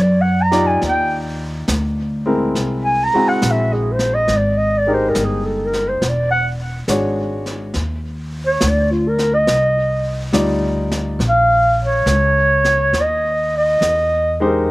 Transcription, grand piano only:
0.51 1.62 D#4 medium
0.51 1.63 F4 medium
0.51 1.62 G4 medium
0.51 1.63 D5 medium
2.26 3.07 G#3 medium
2.26 3.07 C4 medium
2.26 3.08 E4 medium
2.26 3.08 A#4 medium
3.14 4.23 G#3 medium
3.14 4.24 C4 medium
3.14 4.24 E4 medium
3.14 4.24 F#4 medium
4.87 5.12 G#3 medium
4.87 5.13 D#4 medium
4.87 5.13 G4 medium
4.87 5.13 A#4 medium
6.88 7.40 G#3 medium
6.88 7.40 D4 medium
6.88 7.41 F#4 medium
6.88 7.41 C#5 medium
10.33 11.20 G3 medium
10.33 11.20 D#4 medium
10.33 11.20 F4 medium
10.33 11.20 D5 medium
14.40 14.66 G#3 medium
14.40 14.67 D#4 medium
14.40 14.70 G4 medium
14.40 14.70 C5 medium

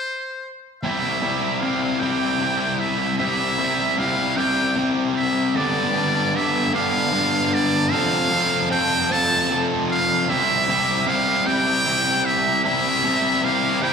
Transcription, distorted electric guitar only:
0.83 1.22 C3 medium
0.83 1.22 G3 medium
0.83 1.23 C4 medium
0.83 1.23 E4 medium
0.83 1.24 G4 loud
1.22 1.61 C3 medium
1.22 1.62 G3 medium
1.22 1.62 C4 medium
1.22 1.63 E4 medium
1.22 1.63 G4 medium
1.62 1.99 C3 medium
1.62 2.01 G3 medium
1.62 2.01 C4 medium
1.62 2.02 E4 medium
1.62 2.03 G4 medium
2.01 2.39 C3 medium
2.01 2.41 G3 medium
2.01 2.40 C4 medium
2.01 2.41 E4 loud
2.01 2.42 G4 loud
2.40 3.18 C3 medium
2.40 3.19 G3 medium
2.40 3.19 C4 medium
2.40 3.20 E4 medium
2.40 3.21 G4 medium
3.19 3.57 C3 medium
3.19 3.59 G3 medium
3.19 3.58 C4 medium
3.19 3.59 E4 medium
3.19 3.60 G4 medium
3.58 3.96 C3 medium
3.58 3.98 G3 medium
3.58 3.98 C4 medium
3.58 3.98 E4 medium
3.58 3.99 G4 medium
3.98 4.36 C3 medium
3.98 4.37 G3 medium
3.98 4.38 C4 medium
3.98 4.38 E4 medium
3.98 4.38 G4 medium
4.37 4.75 C3 medium
4.37 4.76 G3 medium
4.37 4.77 C4 medium
4.37 4.77 E4 medium
4.37 4.77 G4 medium
4.77 5.54 C3 medium
4.77 5.54 G3 medium
4.77 5.54 C4 medium
4.77 5.54 E4 medium
4.77 5.55 G4 medium
5.55 5.93 G2 medium
5.55 5.94 D3 medium
5.55 5.95 G3 medium
5.55 5.95 B3 medium
5.55 5.95 D4 medium
5.55 5.96 G4 loud
5.94 6.33 G2 medium
5.94 6.33 D3 medium
5.94 6.34 G3 medium
5.94 6.34 B3 medium
5.94 6.35 D4 medium
5.94 6.36 G4 medium
6.34 6.72 G2 medium
6.34 6.72 D3 medium
6.34 6.73 G3 medium
6.34 6.73 B3 medium
6.34 6.74 D4 medium
6.34 6.74 G4 medium
6.73 7.11 G2 medium
6.73 7.12 D3 medium
6.73 7.12 G3 loud
6.73 7.13 B3 medium
6.73 7.13 D4 medium
6.73 7.14 G4 medium
7.12 7.90 G2 medium
7.12 7.90 D3 medium
7.12 7.90 G3 medium
7.12 7.90 B3 medium
7.12 7.91 D4 medium
7.12 7.91 G4 medium
7.91 8.31 C3 medium
7.91 8.30 F3 medium
7.91 8.32 C4 loud
7.91 8.31 F4 medium
7.91 8.32 A4 loud
8.31 8.69 C3 medium
8.31 8.69 F3 medium
8.31 8.71 C4 medium
8.31 8.71 F4 medium
8.31 8.71 A4 medium
8.70 9.09 C3 medium
8.70 9.09 F3 medium
8.70 9.10 C4 medium
8.70 9.10 F4 medium
8.70 9.11 A4 medium
9.09 9.49 C3 medium
9.09 9.49 F3 medium
9.09 9.50 C4 medium
9.09 9.50 F4 medium
9.09 9.51 A4 loud
9.50 10.28 C3 medium
9.50 10.27 F3 medium
9.50 10.29 C4 medium
9.50 10.27 F4 medium
9.50 10.27 A4 loud
10.29 10.68 C3 medium
10.29 10.69 G3 medium
10.29 10.69 C4 medium
10.29 10.70 E4 medium
10.29 10.70 G4 loud
10.69 11.07 C3 medium
10.69 11.07 G3 medium
10.69 11.08 C4 medium
10.69 11.09 E4 medium
10.69 11.09 G4 medium
11.07 11.45 C3 medium
11.07 11.46 G3 medium
11.07 11.46 C4 medium
11.07 11.47 E4 medium
11.07 11.48 G4 medium
11.46 11.85 C3 medium
11.46 11.87 G3 loud
11.46 11.87 C4 loud
11.46 11.87 E4 loud
11.46 11.89 G4 loud
11.87 12.63 C3 medium
11.87 12.65 G3 medium
11.87 12.65 C4 medium
11.87 12.65 E4 medium
11.87 12.66 G4 medium
12.64 13.03 C3 medium
12.64 13.04 G3 medium
12.64 13.04 C4 loud
12.64 13.05 E4 loud
12.64 13.06 G4 loud
13.04 13.42 C3 medium
13.04 13.43 G3 medium
13.04 13.43 C4 medium
13.04 13.43 E4 medium
13.04 13.44 G4 medium
13.43 13.81 C3 medium
13.43 13.81 G3 medium
13.43 13.82 C4 medium
13.43 13.83 E4 medium
13.43 13.83 G4 medium
13.82 13.92 C3 loud
13.82 13.92 G3 medium
13.82 13.92 C4 loud
13.82 13.92 E4 loud
13.82 13.92 G4 loud

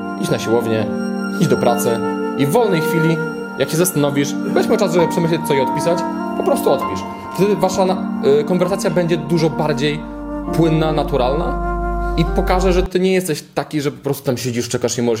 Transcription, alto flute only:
0.00 0.82 F4 medium
0.80 1.40 G4 loud
1.38 2.58 A4 loud
2.59 3.45 A#4 loud
3.79 5.60 D4 medium
5.58 6.21 E4 medium
6.20 7.43 F4 medium
8.67 9.89 A#3 medium
9.88 11.09 D4 medium
11.08 12.28 F4 loud
12.27 12.86 G4 medium

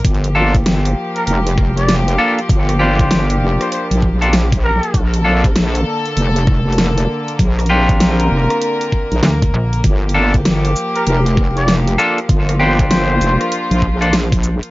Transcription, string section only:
0.06 4.91 F3 medium
0.06 14.70 A#3 medium
0.06 4.91 G4 medium
4.94 9.80 D3 medium
4.94 7.37 A4 medium
7.40 9.82 A#4 medium
9.84 14.70 F3 medium
9.84 12.27 G4 medium
12.29 14.70 F4 medium

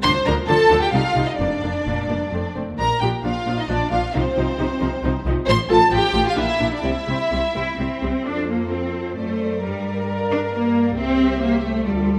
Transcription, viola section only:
0.04 0.12 F3 medium
0.04 0.12 D4 medium
0.26 0.35 F3 medium
0.26 0.34 D4 medium
0.48 0.56 F3 medium
0.48 0.56 D4 medium
0.70 0.79 F3 medium
0.70 0.78 D4 medium
0.93 1.01 G3 medium
0.93 1.02 D#4 medium
1.17 1.25 G3 soft
1.17 1.25 D#4 medium
1.40 1.48 A#3 soft
1.40 1.48 D4 soft
1.63 1.72 A#3 soft
1.63 1.71 D4 soft
1.87 1.95 A#3 soft
1.87 1.95 D4 soft
2.09 2.17 A#3 soft
2.09 2.17 D4 soft
2.33 2.42 A3 soft
2.33 2.41 C4 soft
2.56 2.64 A3 soft
2.56 2.64 C4 soft
2.79 2.87 F3 soft
2.79 2.87 D4 soft
3.02 3.10 F3 soft
3.02 3.10 D4 soft
3.24 3.32 F3 soft
3.24 3.32 D4 soft
3.46 3.54 F3 soft
3.46 3.54 D4 soft
3.69 3.77 F3 soft
3.69 3.77 D4 medium
3.91 3.99 F3 soft
3.91 3.99 D4 medium
4.14 4.23 F3 medium
4.14 4.22 D#4 medium
4.37 4.45 F3 medium
4.37 4.45 D#4 soft
4.58 4.66 F3 medium
4.58 4.67 D#4 medium
4.80 4.89 F3 medium
4.80 4.88 D#4 medium
5.03 5.11 F3 medium
5.03 5.12 D#4 medium
5.26 5.34 F3 medium
5.26 5.34 D#4 medium
5.48 5.56 F3 medium
5.48 5.56 F4 medium
5.69 5.77 F3 medium
5.69 5.77 F4 medium
5.91 5.99 F3 medium
5.91 5.99 F4 medium
6.13 6.21 F3 medium
6.13 6.21 F4 medium
6.36 6.44 A#3 medium
6.36 6.44 D4 medium
6.59 6.67 A#3 soft
6.59 6.67 D4 medium
6.83 6.91 G3 soft
6.83 6.91 C4 soft
7.08 7.16 G3 soft
7.08 7.16 C4 soft
7.32 7.40 G3 soft
7.32 7.40 C4 soft
7.55 7.63 G3 soft
7.55 7.63 C4 soft
7.79 7.87 G3 soft
7.79 7.87 C4 soft
8.02 8.10 G3 soft
8.02 8.10 C4 soft
8.24 9.12 F4 soft
9.17 9.59 A4 soft
9.63 10.93 A#4 soft
10.96 11.82 G4 soft
11.86 12.19 F4 soft

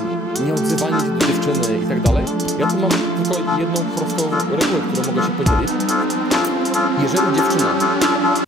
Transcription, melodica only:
0.91 1.00 D4 loud
0.91 1.00 F4 medium
0.91 1.00 A4 loud
2.61 2.70 D4 medium
2.61 2.70 F4 medium
2.61 2.70 A4 medium
3.46 3.55 D4 medium
3.46 3.56 F4 medium
3.46 3.55 A4 loud
4.31 4.41 D4 medium
4.31 4.41 F4 medium
4.31 4.41 A4 loud
5.17 5.26 D4 loud
5.17 5.26 F4 medium
5.17 5.26 A4 loud
5.46 5.60 D4 loud
5.46 5.60 F4 medium
5.46 5.60 A4 loud
5.89 6.02 D4 loud
5.89 6.02 F4 medium
5.89 6.02 A4 loud
6.31 6.45 D4 loud
6.31 6.45 F4 medium
6.31 6.45 A4 loud
6.74 6.87 D4 loud
6.74 6.87 F4 medium
6.74 6.87 A4 loud
7.16 7.30 D4 loud
7.16 7.30 F4 medium
7.16 7.30 A4 loud
7.38 7.51 D4 loud
7.38 7.51 F4 loud
7.38 7.51 A4 loud
7.59 7.72 D4 loud
7.59 7.72 F4 medium
7.59 7.72 A4 loud
7.80 7.94 D4 loud
7.80 7.94 F4 loud
7.80 7.94 A4 loud
8.02 8.15 D4 loud
8.02 8.15 F4 medium
8.02 8.15 A4 loud
8.23 8.36 D4 loud
8.23 8.36 F4 medium
8.23 8.36 A4 loud

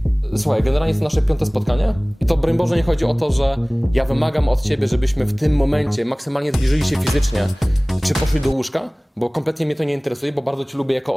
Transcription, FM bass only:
0.00 0.13 G#1 loud
0.32 0.41 G#2 loud
0.46 0.55 G#2 medium
0.60 0.77 G#1 loud
0.86 1.04 G#2 loud
1.13 1.31 G#1 loud
1.40 1.49 G#2 loud
1.54 1.63 G#2 loud
1.67 1.96 G#1 loud
1.94 2.12 G#2 loud
2.22 2.39 A#1 loud
2.48 2.57 A#2 loud
2.62 2.71 A#2 loud
2.76 2.93 A#1 loud
3.02 3.20 A#2 loud
3.29 3.47 A#1 loud
3.57 3.65 A#2 loud
3.70 3.85 A#2 loud
3.84 4.01 A#1 medium
4.11 4.28 A#2 loud
4.38 4.55 G#1 loud
4.65 4.74 G#2 medium
4.78 4.87 G#2 loud
4.92 5.09 G#1 loud
5.19 5.36 G#2 loud
5.46 5.63 G#1 loud
5.73 5.82 G#2 loud
5.86 5.95 G#2 loud
6.54 6.72 F#1 loud
6.81 6.90 F#2 loud
6.95 7.03 F#2 loud
7.08 7.26 F#1 loud
7.35 7.53 F#2 loud
7.62 7.80 F#1 loud
7.89 7.98 F#2 loud
8.03 8.11 F#2 loud
8.16 8.34 F#1 loud
8.43 8.53 G#1 loud

